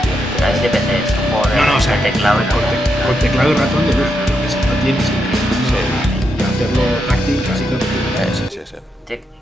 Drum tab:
CC |----------------|----------------|x-x-x-x-x-x-x-x-|
RD |x-x-x-x-x-x-x-x-|x-x-x-x-x-x-----|----------------|
SD |----o-------o---|----o-------o-oo|----o-------o---|
BD |o-o---o-o-o---o-|o-o---o-o-o-----|o-oo--o-o-------|